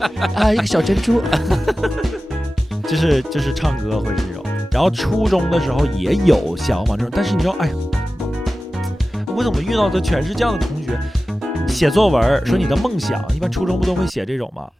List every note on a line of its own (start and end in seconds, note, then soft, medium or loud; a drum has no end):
0.00 0.35 B3 medium
0.00 0.35 D#4 medium
0.00 0.35 F#4 medium
0.00 0.35 A#4 medium
0.00 muted clean electric guitar stroke soft
0.00 closed hi-hat soft
0.04 shaker medium
0.16 0.36 F#2 medium
0.16 0.37 B3 medium
0.16 0.30 F#4 medium
0.16 0.29 A#4 medium
0.16 closed hi-hat medium
0.16 shaker medium
0.29 muted clean electric guitar stroke soft
0.29 closed hi-hat soft
0.29 shaker medium
0.43 0.49 G#2 soft
0.43 muted clean electric guitar stroke soft
0.43 kick loud
0.43 closed hi-hat medium
0.43 shaker medium
0.56 0.66 G#2 loud
0.56 muted clean electric guitar stroke soft
0.56 closed hi-hat soft
0.56 shaker medium
0.70 0.97 B3 loud
0.70 0.97 D#4 medium
0.70 0.97 F#4 medium
0.70 0.98 A#4 loud
0.70 closed hi-hat medium
0.83 0.93 G#1 loud
0.83 muted clean electric guitar stroke soft
0.83 closed hi-hat medium
0.83 shaker medium
0.96 muted clean electric guitar stroke soft
0.96 kick loud
0.96 snare loud
0.96 clap medium
0.96 shaker medium
1.10 1.20 B1 medium
1.10 1.24 B3 medium
1.10 1.23 B3 soft
1.10 1.23 D#4 medium
1.10 1.24 F#4 soft
1.10 1.24 F#4 medium
1.10 1.24 A#4 medium
1.10 1.24 A#4 loud
1.10 closed hi-hat medium
1.10 shaker medium
1.23 1.33 G#1 loud
1.23 1.67 D#4 medium
1.23 1.44 E4 medium
1.23 1.67 E4 medium
1.23 1.36 G#4 medium
1.23 1.67 G#4 medium
1.23 1.67 B4 medium
1.23 1.35 B4 loud
1.23 open hi-hat medium
1.36 1.47 D#2 medium
1.36 muted clean electric guitar stroke soft
1.36 closed hi-hat soft
1.36 shaker soft
1.50 1.70 G#1 loud
1.50 1.71 E4 medium
1.50 1.64 G#4 medium
1.50 1.62 B4 medium
1.50 kick medium
1.50 closed hi-hat medium
1.50 shaker medium
1.63 muted clean electric guitar stroke soft
1.63 closed hi-hat medium
1.63 shaker medium
1.77 1.97 G#1 loud
1.77 2.49 D#4 medium
1.77 2.49 E4 medium
1.77 2.50 G#4 medium
1.77 2.50 B4 medium
1.77 muted clean electric guitar stroke soft
1.77 closed hi-hat medium
1.77 shaker soft
1.90 2.03 E4 medium
1.90 2.04 G#4 medium
1.90 2.05 C#5 medium
1.90 closed hi-hat medium
1.90 shaker medium
2.03 muted clean electric guitar stroke soft
2.03 kick loud
2.03 snare loud
2.03 clap medium
2.03 shaker medium
2.17 muted clean electric guitar stroke soft
2.17 closed hi-hat soft
2.17 shaker medium
2.30 2.50 C#2 medium
2.30 2.51 E4 medium
2.30 2.44 G#4 medium
2.30 2.43 B4 medium
2.30 closed hi-hat medium
2.30 shaker medium
2.44 muted clean electric guitar stroke soft
2.44 closed hi-hat soft
2.44 shaker medium
2.57 2.63 G#2 soft
2.57 muted clean electric guitar stroke soft
2.57 kick loud
2.57 closed hi-hat medium
2.57 shaker medium
2.71 2.81 G#2 loud
2.71 muted clean electric guitar stroke soft
2.71 closed hi-hat medium
2.71 shaker soft
2.84 3.11 D#4 medium
2.84 3.11 E4 medium
2.84 2.98 E4 medium
2.84 3.11 G#4 medium
2.84 2.97 G#4 medium
2.84 3.11 B4 loud
2.84 2.96 B4 loud
2.84 closed hi-hat medium
2.97 3.07 E2 medium
2.97 3.10 E4 medium
2.97 3.11 G#4 medium
2.97 3.11 B4 medium
2.97 closed hi-hat medium
2.97 shaker medium
3.11 muted clean electric guitar stroke soft
3.11 kick loud
3.11 snare loud
3.11 clap medium
3.11 shaker medium
3.24 3.65 D#4 medium
3.24 3.65 E4 medium
3.24 3.65 G#4 medium
3.24 3.65 B4 loud
3.24 muted clean electric guitar stroke soft
3.24 closed hi-hat soft
3.24 shaker medium
3.38 3.58 B1 medium
3.38 3.58 E4 medium
3.38 3.51 G#4 medium
3.38 3.50 B4 medium
3.38 open hi-hat medium
3.51 muted clean electric guitar stroke soft
3.51 closed hi-hat soft
3.51 shaker medium
3.65 3.84 A#1 loud
3.65 3.85 C#4 medium
3.65 3.78 G#4 medium
3.65 3.77 A#4 medium
3.65 kick loud
3.65 closed hi-hat medium
3.65 shaker medium
3.78 muted clean electric guitar stroke soft
3.78 closed hi-hat medium
3.78 shaker medium
3.91 4.11 A#1 loud
3.91 4.63 C#4 medium
3.91 4.64 E4 medium
3.91 4.64 G#4 medium
3.91 4.64 A#4 medium
3.91 muted clean electric guitar stroke soft
3.91 closed hi-hat medium
3.91 shaker soft
4.05 4.22 C#4 medium
4.05 4.21 G#4 medium
4.05 4.21 C#5 medium
4.05 closed hi-hat soft
4.05 shaker medium
4.18 kick loud
4.18 snare loud
4.18 clap medium
4.18 shaker medium
4.32 muted clean electric guitar stroke soft
4.32 closed hi-hat soft
4.32 shaker medium
4.45 4.65 G#2 medium
4.45 4.66 C#4 medium
4.45 4.59 G#4 medium
4.45 4.57 A#4 medium
4.45 closed hi-hat medium
4.45 shaker soft
4.58 muted clean electric guitar stroke soft
4.58 closed hi-hat soft
4.58 shaker medium
4.72 4.77 A#2 soft
4.72 muted clean electric guitar stroke soft
4.72 kick loud
4.72 closed hi-hat medium
4.72 shaker medium
4.85 4.95 A#2 medium
4.85 muted clean electric guitar stroke soft
4.85 closed hi-hat medium
4.85 shaker medium
4.98 5.25 C#4 medium
4.98 5.26 E4 medium
4.98 5.26 G#4 medium
4.98 5.26 A#4 loud
4.98 closed hi-hat medium
5.12 5.22 A#1 medium
5.12 muted clean electric guitar stroke medium
5.12 closed hi-hat medium
5.12 shaker medium
5.25 muted clean electric guitar stroke soft
5.25 kick loud
5.25 snare loud
5.25 clap medium
5.25 shaker medium
5.38 5.49 C#2 medium
5.38 5.51 C#4 medium
5.38 5.51 C#4 soft
5.38 5.52 E4 medium
5.38 5.52 G#4 medium
5.38 5.52 G#4 soft
5.38 5.52 A#4 medium
5.38 5.52 A#4 loud
5.38 closed hi-hat medium
5.38 shaker medium
5.51 5.62 B1 loud
5.51 5.95 C#4 medium
5.51 5.72 D#4 medium
5.51 5.95 D#4 medium
5.51 5.65 F#4 medium
5.51 5.95 F#4 medium
5.51 5.96 A#4 loud
5.51 5.64 A#4 medium
5.51 open hi-hat medium
5.65 5.76 F#1 medium
5.65 muted clean electric guitar stroke soft
5.65 closed hi-hat soft
5.65 shaker medium
5.78 5.99 B1 loud
5.78 5.99 D#4 medium
5.78 5.92 F#4 medium
5.78 5.91 A#4 medium
5.78 kick loud
5.78 closed hi-hat medium
5.78 shaker medium
5.92 muted clean electric guitar stroke soft
5.92 closed hi-hat medium
5.92 shaker medium
6.05 6.26 B1 medium
6.05 6.78 C#4 medium
6.05 6.78 D#4 medium
6.05 6.78 F#4 medium
6.05 6.78 A#4 medium
6.05 muted clean electric guitar stroke soft
6.05 closed hi-hat medium
6.05 shaker soft
6.18 6.31 D#4 soft
6.18 6.31 F#4 medium
6.18 6.33 B4 medium
6.18 closed hi-hat soft
6.18 shaker soft
6.32 muted clean electric guitar stroke soft
6.32 kick loud
6.32 snare loud
6.32 clap medium
6.32 shaker medium
6.45 muted clean electric guitar stroke soft
6.45 closed hi-hat soft
6.45 shaker medium
6.59 6.79 D#2 medium
6.59 6.80 D#4 medium
6.59 6.72 F#4 medium
6.59 6.71 A#4 loud
6.59 closed hi-hat medium
6.59 shaker soft
6.72 muted clean electric guitar stroke soft
6.72 closed hi-hat soft
6.72 shaker medium
6.86 6.91 B2 medium
6.86 muted clean electric guitar stroke soft
6.86 kick loud
6.86 closed hi-hat medium
6.86 shaker medium
6.99 7.09 B2 loud
6.99 muted clean electric guitar stroke soft
6.99 closed hi-hat soft
6.99 shaker soft
7.12 7.40 C#4 medium
7.12 7.26 D#4 medium
7.12 7.40 D#4 medium
7.12 7.40 F#4 medium
7.12 7.25 F#4 medium
7.12 7.24 A#4 medium
7.12 7.40 B4 loud
7.12 closed hi-hat medium
7.25 7.36 G#2 medium
7.25 7.38 D#4 medium
7.25 7.39 F#4 medium
7.25 7.39 A#4 medium
7.25 closed hi-hat medium
7.25 shaker medium
7.39 kick loud
7.39 snare loud
7.39 clap medium
7.39 shaker medium
7.53 7.93 C#4 medium
7.53 7.93 D#4 medium
7.53 7.65 D#4 medium
7.53 7.93 F#4 medium
7.53 7.65 F#4 medium
7.53 7.66 A#4 medium
7.53 7.94 A#4 loud
7.53 closed hi-hat soft
7.53 shaker medium
7.66 7.86 D#2 medium
7.66 muted clean electric guitar stroke soft
7.66 open hi-hat medium
7.79 muted clean electric guitar stroke soft
7.79 closed hi-hat soft
7.79 shaker soft
7.92 8.13 G#1 loud
7.92 8.14 B3 medium
7.92 8.06 F#4 medium
7.92 8.05 A#4 medium
7.92 kick loud
7.92 closed hi-hat medium
7.92 shaker medium
8.06 muted clean electric guitar stroke soft
8.06 closed hi-hat medium
8.06 shaker medium
8.19 8.40 G#1 loud
8.19 8.92 B3 medium
8.19 8.92 D#4 medium
8.19 8.92 F#4 medium
8.19 8.92 A#4 medium
8.19 muted clean electric guitar stroke soft
8.19 closed hi-hat medium
8.19 shaker soft
8.33 8.50 B3 medium
8.33 8.50 F#4 medium
8.33 8.49 B4 medium
8.33 closed hi-hat soft
8.33 shaker medium
8.46 kick loud
8.46 snare loud
8.46 clap medium
8.46 shaker medium
8.60 muted clean electric guitar stroke soft
8.60 closed hi-hat soft
8.60 shaker medium
8.73 8.93 F#2 medium
8.73 8.94 B3 medium
8.73 8.87 F#4 medium
8.73 8.86 A#4 medium
8.73 closed hi-hat medium
8.73 shaker soft
8.86 muted clean electric guitar stroke soft
8.86 closed hi-hat soft
8.86 shaker medium
9.00 9.06 G#2 soft
9.00 muted clean electric guitar stroke soft
9.00 kick loud
9.00 closed hi-hat medium
9.00 shaker medium
9.14 9.24 G#2 loud
9.14 muted clean electric guitar stroke soft
9.14 closed hi-hat medium
9.14 shaker medium
9.27 9.54 B3 loud
9.27 9.54 D#4 medium
9.27 9.55 F#4 medium
9.27 9.55 A#4 loud
9.27 closed hi-hat medium
9.40 9.50 G#1 loud
9.40 muted clean electric guitar stroke soft
9.40 closed hi-hat medium
9.40 shaker medium
9.54 muted clean electric guitar stroke soft
9.54 kick loud
9.54 snare loud
9.54 clap medium
9.54 shaker medium
9.67 9.77 B1 medium
9.67 9.80 B3 medium
9.67 9.80 D#4 medium
9.67 9.81 F#4 medium
9.67 9.82 A#4 medium
9.67 9.81 A#4 loud
9.67 closed hi-hat medium
9.67 shaker medium
9.80 9.91 G#1 loud
9.80 10.24 B3 medium
9.80 10.24 D#4 medium
9.80 10.01 E4 medium
9.80 10.24 E4 medium
9.80 9.94 G#4 medium
9.80 10.24 G#4 medium
9.80 9.93 B4 medium
9.80 open hi-hat medium
9.94 10.04 D#2 medium
9.94 muted clean electric guitar stroke soft
9.94 closed hi-hat soft
9.94 shaker soft
10.07 10.27 G#1 loud
10.07 10.28 E4 medium
10.07 10.21 G#4 medium
10.07 10.20 B4 medium
10.07 kick loud
10.07 closed hi-hat medium
10.07 shaker medium
10.21 muted clean electric guitar stroke soft
10.21 closed hi-hat medium
10.21 shaker medium
10.34 10.54 G#1 loud
10.34 11.07 B3 medium
10.34 11.07 D#4 medium
10.34 11.07 E4 medium
10.34 11.07 G#4 medium
10.34 muted clean electric guitar stroke soft
10.34 closed hi-hat medium
10.34 shaker soft
10.48 10.60 E4 soft
10.48 10.61 G#4 medium
10.48 10.62 C#5 medium
10.48 closed hi-hat soft
10.48 shaker medium
10.61 kick loud
10.61 snare loud
10.61 clap medium
10.61 shaker medium
10.75 muted clean electric guitar stroke soft
10.75 closed hi-hat soft
10.75 shaker medium
10.88 11.08 C#2 medium
10.88 11.09 E4 medium
10.88 11.02 G#4 medium
10.88 11.00 B4 medium
10.88 closed hi-hat medium
10.88 shaker medium
11.01 muted clean electric guitar stroke soft
11.01 closed hi-hat soft
11.01 shaker medium
11.15 11.20 G#2 soft
11.15 muted clean electric guitar stroke soft
11.15 kick loud
11.15 closed hi-hat medium
11.15 shaker medium
11.28 11.38 G#2 loud
11.28 muted clean electric guitar stroke soft
11.28 closed hi-hat medium
11.28 shaker medium
11.41 11.68 B3 medium
11.41 11.69 D#4 medium
11.41 11.56 E4 medium
11.41 11.69 E4 medium
11.41 11.69 G#4 loud
11.41 11.55 G#4 medium
11.41 11.54 B4 medium
11.41 closed hi-hat medium
11.55 11.65 E2 loud
11.55 11.68 E4 medium
11.55 11.68 G#4 medium
11.55 11.69 B4 medium
11.55 closed hi-hat medium
11.55 shaker medium
11.69 kick loud
11.69 snare loud
11.69 clap medium
11.69 shaker medium
11.81 12.22 B3 medium
11.81 12.22 D#4 medium
11.81 12.22 E4 medium
11.81 11.94 E4 medium
11.81 12.22 G#4 loud
11.81 11.95 G#4 medium
11.81 11.95 B4 medium
11.81 closed hi-hat medium
11.81 shaker medium
11.95 12.15 B1 medium
11.95 muted clean electric guitar stroke soft
11.95 open hi-hat medium
12.09 muted clean electric guitar stroke soft
12.09 closed hi-hat soft
12.09 shaker soft
12.22 12.42 A#1 loud
12.22 12.43 C#4 medium
12.22 12.36 G#4 medium
12.22 12.34 A#4 medium
12.22 kick loud
12.22 closed hi-hat medium
12.22 shaker medium
12.36 muted clean electric guitar stroke soft
12.36 closed hi-hat medium
12.36 shaker medium
12.48 12.68 A#1 medium
12.48 13.21 A#3 medium
12.48 13.21 C#4 medium
12.48 13.21 E4 medium
12.48 13.21 G#4 medium
12.48 muted clean electric guitar stroke soft
12.48 closed hi-hat medium
12.48 shaker soft
12.62 12.79 C#4 medium
12.62 12.79 G#4 medium
12.62 12.78 C#5 medium
12.62 closed hi-hat medium
12.62 shaker medium
12.75 kick loud
12.75 snare loud
12.75 clap medium
12.75 shaker medium
12.89 muted clean electric guitar stroke soft
12.89 closed hi-hat soft
12.89 shaker medium
13.02 13.22 G#2 medium
13.02 13.23 C#4 medium
13.02 13.16 G#4 medium
13.02 13.14 A#4 medium
13.02 closed hi-hat medium
13.02 shaker soft
13.15 muted clean electric guitar stroke soft
13.15 closed hi-hat soft
13.15 shaker soft
13.29 13.35 A#2 soft
13.29 muted clean electric guitar stroke soft
13.29 kick loud
13.29 closed hi-hat medium
13.29 shaker medium
13.42 13.52 A#2 loud
13.42 muted clean electric guitar stroke soft
13.42 closed hi-hat medium
13.42 shaker medium
13.56 13.83 A#3 medium
13.56 13.83 C#4 medium
13.56 13.83 E4 medium
13.56 13.83 G#4 loud
13.56 closed hi-hat medium
13.69 13.79 A#1 medium
13.69 muted clean electric guitar stroke soft
13.69 closed hi-hat soft
13.69 shaker medium
13.83 muted clean electric guitar stroke soft
13.83 kick loud
13.83 snare loud
13.83 clap medium
13.83 shaker medium
13.96 14.06 C#2 medium
13.96 14.08 A#3 medium
13.96 14.08 C#4 medium
13.96 14.09 C#4 medium
13.96 14.10 E4 medium
13.96 14.10 G#4 medium
13.96 14.10 G#4 loud
13.96 14.10 A#4 medium
13.96 closed hi-hat soft
13.96 shaker medium